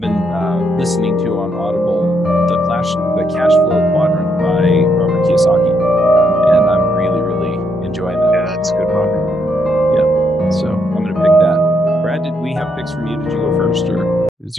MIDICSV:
0, 0, Header, 1, 2, 480
1, 0, Start_track
1, 0, Tempo, 736196
1, 15, Time_signature, 3, 2, 24, 8
1, 2415, Tempo, 695249
1, 3855, Tempo, 773196
1, 6255, Tempo, 744417
1, 7215, Tempo, 708383
1, 9345, End_track
2, 0, Start_track
2, 0, Title_t, "Harp"
2, 0, Program_c, 0, 46
2, 0, Note_on_c, 0, 53, 37
2, 0, Note_on_c, 0, 56, 34
2, 0, Note_on_c, 0, 60, 38
2, 15, Note_on_c, 0, 41, 56
2, 17, Note_on_c, 0, 68, 85
2, 181, Note_on_c, 0, 48, 41
2, 265, Note_on_c, 0, 67, 74
2, 335, Note_off_c, 0, 56, 0
2, 343, Note_on_c, 0, 56, 40
2, 379, Note_off_c, 0, 68, 0
2, 387, Note_on_c, 0, 68, 73
2, 469, Note_off_c, 0, 67, 0
2, 504, Note_on_c, 0, 65, 43
2, 508, Note_on_c, 0, 70, 74
2, 589, Note_off_c, 0, 68, 0
2, 666, Note_on_c, 0, 62, 47
2, 714, Note_off_c, 0, 53, 0
2, 762, Note_off_c, 0, 60, 0
2, 820, Note_off_c, 0, 65, 0
2, 828, Note_on_c, 0, 65, 50
2, 981, Note_off_c, 0, 62, 0
2, 987, Note_on_c, 0, 62, 49
2, 989, Note_on_c, 0, 72, 76
2, 1138, Note_off_c, 0, 56, 0
2, 1146, Note_on_c, 0, 56, 44
2, 1310, Note_on_c, 0, 53, 46
2, 1326, Note_off_c, 0, 70, 0
2, 1456, Note_off_c, 0, 41, 0
2, 1461, Note_on_c, 0, 41, 60
2, 1467, Note_on_c, 0, 74, 89
2, 1486, Note_off_c, 0, 56, 0
2, 1488, Note_off_c, 0, 48, 0
2, 1490, Note_off_c, 0, 62, 0
2, 1618, Note_on_c, 0, 48, 41
2, 1778, Note_on_c, 0, 55, 42
2, 1935, Note_on_c, 0, 63, 50
2, 2096, Note_on_c, 0, 67, 51
2, 2178, Note_on_c, 0, 75, 92
2, 2253, Note_off_c, 0, 63, 0
2, 2261, Note_on_c, 0, 63, 57
2, 2406, Note_off_c, 0, 41, 0
2, 2413, Note_on_c, 0, 41, 69
2, 2415, Note_on_c, 0, 77, 100
2, 2430, Note_off_c, 0, 48, 0
2, 2431, Note_off_c, 0, 67, 0
2, 2432, Note_off_c, 0, 55, 0
2, 2436, Note_off_c, 0, 72, 0
2, 2572, Note_on_c, 0, 51, 52
2, 2676, Note_off_c, 0, 74, 0
2, 2734, Note_on_c, 0, 56, 50
2, 2737, Note_on_c, 0, 61, 57
2, 2887, Note_on_c, 0, 34, 63
2, 2890, Note_on_c, 0, 70, 94
2, 2908, Note_off_c, 0, 51, 0
2, 2908, Note_off_c, 0, 75, 0
2, 2909, Note_off_c, 0, 41, 0
2, 2910, Note_off_c, 0, 61, 0
2, 2910, Note_off_c, 0, 63, 0
2, 3047, Note_on_c, 0, 41, 53
2, 3205, Note_on_c, 0, 60, 44
2, 3363, Note_on_c, 0, 67, 56
2, 3367, Note_on_c, 0, 72, 96
2, 3427, Note_off_c, 0, 65, 0
2, 3530, Note_on_c, 0, 62, 52
2, 3683, Note_off_c, 0, 67, 0
2, 3691, Note_on_c, 0, 67, 61
2, 3851, Note_off_c, 0, 62, 0
2, 3857, Note_on_c, 0, 62, 55
2, 3860, Note_on_c, 0, 74, 91
2, 3929, Note_off_c, 0, 53, 0
2, 3968, Note_on_c, 0, 75, 78
2, 4002, Note_off_c, 0, 60, 0
2, 4009, Note_on_c, 0, 60, 47
2, 4079, Note_off_c, 0, 77, 0
2, 4087, Note_on_c, 0, 77, 93
2, 4162, Note_on_c, 0, 55, 47
2, 4166, Note_off_c, 0, 75, 0
2, 4200, Note_on_c, 0, 75, 76
2, 4286, Note_off_c, 0, 77, 0
2, 4307, Note_off_c, 0, 34, 0
2, 4307, Note_off_c, 0, 74, 0
2, 4312, Note_on_c, 0, 34, 65
2, 4317, Note_on_c, 0, 74, 84
2, 4340, Note_off_c, 0, 41, 0
2, 4340, Note_off_c, 0, 72, 0
2, 4341, Note_off_c, 0, 56, 0
2, 4342, Note_off_c, 0, 60, 0
2, 4342, Note_off_c, 0, 62, 0
2, 4404, Note_off_c, 0, 75, 0
2, 4477, Note_on_c, 0, 41, 44
2, 4634, Note_on_c, 0, 58, 33
2, 4794, Note_off_c, 0, 67, 0
2, 4800, Note_on_c, 0, 67, 45
2, 4802, Note_on_c, 0, 73, 61
2, 4966, Note_on_c, 0, 65, 37
2, 5116, Note_off_c, 0, 67, 0
2, 5123, Note_on_c, 0, 67, 46
2, 5275, Note_off_c, 0, 65, 0
2, 5281, Note_on_c, 0, 65, 39
2, 5285, Note_on_c, 0, 75, 66
2, 5389, Note_off_c, 0, 73, 0
2, 5396, Note_on_c, 0, 73, 59
2, 5408, Note_off_c, 0, 70, 0
2, 5431, Note_off_c, 0, 58, 0
2, 5438, Note_on_c, 0, 58, 36
2, 5485, Note_off_c, 0, 75, 0
2, 5523, Note_on_c, 0, 70, 70
2, 5601, Note_off_c, 0, 55, 0
2, 5605, Note_off_c, 0, 73, 0
2, 5608, Note_on_c, 0, 55, 35
2, 5650, Note_on_c, 0, 72, 55
2, 5732, Note_off_c, 0, 70, 0
2, 5774, Note_on_c, 0, 32, 55
2, 5780, Note_on_c, 0, 70, 69
2, 5785, Note_off_c, 0, 34, 0
2, 5785, Note_off_c, 0, 74, 0
2, 5786, Note_off_c, 0, 41, 0
2, 5789, Note_off_c, 0, 67, 0
2, 5790, Note_off_c, 0, 65, 0
2, 5791, Note_off_c, 0, 55, 0
2, 5859, Note_off_c, 0, 72, 0
2, 5939, Note_on_c, 0, 39, 39
2, 6019, Note_on_c, 0, 72, 62
2, 6095, Note_off_c, 0, 58, 0
2, 6103, Note_on_c, 0, 58, 39
2, 6142, Note_on_c, 0, 74, 64
2, 6220, Note_off_c, 0, 72, 0
2, 6253, Note_on_c, 0, 68, 45
2, 6255, Note_on_c, 0, 72, 77
2, 6340, Note_off_c, 0, 74, 0
2, 6407, Note_off_c, 0, 58, 0
2, 6415, Note_on_c, 0, 58, 42
2, 6568, Note_off_c, 0, 68, 0
2, 6575, Note_on_c, 0, 68, 49
2, 6730, Note_on_c, 0, 42, 58
2, 6733, Note_on_c, 0, 73, 77
2, 6754, Note_off_c, 0, 72, 0
2, 6756, Note_off_c, 0, 39, 0
2, 6757, Note_off_c, 0, 32, 0
2, 6896, Note_on_c, 0, 56, 43
2, 7053, Note_off_c, 0, 58, 0
2, 7057, Note_off_c, 0, 68, 0
2, 7061, Note_on_c, 0, 58, 43
2, 7064, Note_on_c, 0, 68, 47
2, 7215, Note_on_c, 0, 40, 55
2, 7222, Note_on_c, 0, 75, 93
2, 7232, Note_off_c, 0, 42, 0
2, 7233, Note_off_c, 0, 73, 0
2, 7236, Note_off_c, 0, 58, 0
2, 7239, Note_off_c, 0, 70, 0
2, 7381, Note_on_c, 0, 47, 43
2, 7545, Note_on_c, 0, 59, 41
2, 7693, Note_off_c, 0, 68, 0
2, 7699, Note_on_c, 0, 68, 47
2, 7705, Note_on_c, 0, 76, 81
2, 7861, Note_on_c, 0, 71, 53
2, 8014, Note_off_c, 0, 68, 0
2, 8022, Note_on_c, 0, 68, 51
2, 8039, Note_off_c, 0, 75, 0
2, 8174, Note_on_c, 0, 38, 54
2, 8175, Note_on_c, 0, 78, 93
2, 8197, Note_off_c, 0, 56, 0
2, 8197, Note_off_c, 0, 71, 0
2, 8198, Note_off_c, 0, 68, 0
2, 8199, Note_off_c, 0, 40, 0
2, 8199, Note_off_c, 0, 47, 0
2, 8200, Note_off_c, 0, 59, 0
2, 8332, Note_on_c, 0, 57, 44
2, 8493, Note_on_c, 0, 62, 48
2, 8496, Note_on_c, 0, 64, 46
2, 8643, Note_on_c, 0, 34, 59
2, 8644, Note_on_c, 0, 70, 81
2, 8664, Note_off_c, 0, 78, 0
2, 8665, Note_off_c, 0, 38, 0
2, 8665, Note_off_c, 0, 57, 0
2, 8668, Note_off_c, 0, 64, 0
2, 8668, Note_off_c, 0, 76, 0
2, 8808, Note_on_c, 0, 41, 41
2, 8967, Note_on_c, 0, 60, 37
2, 9123, Note_on_c, 0, 58, 42
2, 9127, Note_on_c, 0, 72, 73
2, 9281, Note_off_c, 0, 41, 0
2, 9289, Note_on_c, 0, 41, 40
2, 9345, Note_off_c, 0, 34, 0
2, 9345, Note_off_c, 0, 41, 0
2, 9345, Note_off_c, 0, 58, 0
2, 9345, Note_off_c, 0, 60, 0
2, 9345, Note_off_c, 0, 62, 0
2, 9345, Note_off_c, 0, 70, 0
2, 9345, Note_off_c, 0, 72, 0
2, 9345, End_track
0, 0, End_of_file